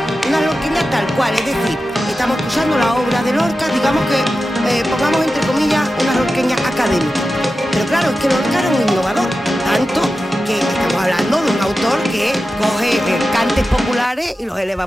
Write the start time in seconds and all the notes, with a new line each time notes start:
Already playing: D#2 A#3 G4 D#5 G5
0.08 D#3 G3 A#3 G4, kick
0.23 F2, finger snap
0.51 D#2 D#3 G3 A#3 C#4, kick
0.81 D#3, kick
1.09 D#2, kick
1.38 finger snap
1.52 F2 D#3 G3 A#3 G4
1.67 D#2, kick
1.95 G#1 D#3 G#3 C4 D#4 G#4 C5 D#5, kick, snare, crash
2.10 muted clean electric guitar stroke
2.25 G#1 A#3
2.39 D#3 G#3 C4 G#4, kick
2.53 A#1, muted clean electric guitar stroke, snare
2.82 G#1 C4, kick
2.97 D#3 G#3 C4 G#4
3.11 muted fingered electric bass stroke, kick, snare
3.26 G#2
3.40 D#3 G#3 C4 D#4, kick
3.54 G#1
3.69 muted clean electric guitar stroke, snare
3.83 A#1 D#3 G#3 A#3 C4 G#4
3.98 C#2 C4
4.12 D#2
4.27 G#1 D#3 G#3 C4 G#4, kick, snare, closed hi-hat
4.41 muted clean electric guitar stroke, closed hi-hat
4.55 G#1 A#3, closed hi-hat
4.70 D#3 G#3 C4 G4, kick, closed hi-hat
4.84 A#1, muted clean electric guitar stroke, snare, closed hi-hat
4.99 closed hi-hat
5.13 G#1 C4, kick, closed hi-hat
5.28 D#3 G#3 C4 A#4, closed hi-hat
5.42 muted fingered electric bass stroke, kick, snare, closed hi-hat
5.57 G#2, closed hi-hat
5.71 D#3 G#3 C4 G#4, kick, closed hi-hat
5.85 G#1, closed hi-hat
6.00 muted clean electric guitar stroke, snare, closed hi-hat
6.14 A#1 D#3 G#3 A#3 C4 F4, closed hi-hat
6.29 C#2 C4, kick, closed hi-hat
6.43 D#2, closed hi-hat
6.57 G#1 D#3 G#3 C#4 D#4 G#4 C#5, kick, snare, closed hi-hat
6.72 muted clean electric guitar stroke, closed hi-hat
6.86 G#1 A#3, closed hi-hat
7.01 D#3 G#3 C#4 G#4, kick, closed hi-hat
7.15 A#1, muted clean electric guitar stroke, snare, closed hi-hat
7.30 closed hi-hat
7.44 G#1 C4, kick, closed hi-hat
7.58 D#3 G#3 C4 C#4 G#4, closed hi-hat
7.73 kick, snare, closed hi-hat
7.87 G#2, closed hi-hat
8.01 D#3 G#3 C#4 G#4, kick, closed hi-hat
8.16 G#1, closed hi-hat
8.31 muted clean electric guitar stroke, snare, closed hi-hat
8.45 A#1 D#3 G#3 A#3 C#4 D#4, closed hi-hat
8.59 C2 C4, closed hi-hat
8.74 C#2, closed hi-hat
8.88 F#1 F#3 A#3 C#4 F#4 G#4 A#4 C#5, kick, snare, closed hi-hat
9.03 muted clean electric guitar stroke, closed hi-hat
9.17 F#1 A#3, closed hi-hat
9.31 F#3 A#3 C#4 G#4, kick, closed hi-hat
9.46 G#1, muted clean electric guitar stroke, snare, closed hi-hat
9.60 closed hi-hat
9.75 F#1 C4, kick, closed hi-hat
9.89 F#3 A#3 C4 C#4 G#4, closed hi-hat
10.03 kick, snare, closed hi-hat
10.18 F#2, closed hi-hat
10.32 F#3 G#3 A#3 C#4 G#4, kick, closed hi-hat
10.47 F#1, closed hi-hat
10.61 G#1, muted clean electric guitar stroke, snare, closed hi-hat
10.75 F#3 A#3 C#4 G#4, closed hi-hat
10.90 D#2 C4, kick, closed hi-hat
11.04 closed hi-hat
11.19 G#1 D#3 G#3 C4 D#4 G#4 C5 D#5, kick, snare, closed hi-hat, riser
11.33 muted clean electric guitar stroke, closed hi-hat
11.48 G#1 A#3, snare, closed hi-hat
11.62 D#3 G#3 C4 G#4, kick, closed hi-hat
11.76 A#1, muted clean electric guitar stroke, snare, closed hi-hat
11.91 closed hi-hat
12.05 G#1 C4, kick, snare, closed hi-hat
12.20 D#3 G#3 C4 G#4, closed hi-hat
12.34 kick, snare, closed hi-hat
12.49 G#2, closed hi-hat
12.63 D#3 G#3 C4 G#4, kick, snare, closed hi-hat
12.77 G#1, closed hi-hat
12.92 muted clean electric guitar stroke, snare, closed hi-hat
13.06 A#1 D#3 G#3 A#3 C4 G#4, closed hi-hat
13.21 C#2 C4, snare, closed hi-hat
13.35 D#2, closed hi-hat
13.49 G#1 D#3 G#3 C4 G#4 F5, kick, snare, closed hi-hat
13.64 muted clean electric guitar stroke, closed hi-hat
13.78 G#1 A#3, snare, closed hi-hat
13.93 D#3 G#3 C4 G#4, kick, closed hi-hat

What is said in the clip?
unas lorqueñas tal cual, es decir, estamos escuchando la obra de Lorca, digamos que eh, pongamos entre comillas una lorqueña académica. Pero claro, es que Lorca era un innovador. Tanto que estamos hablando de un autor que coge eh, cantes populares y los eleva a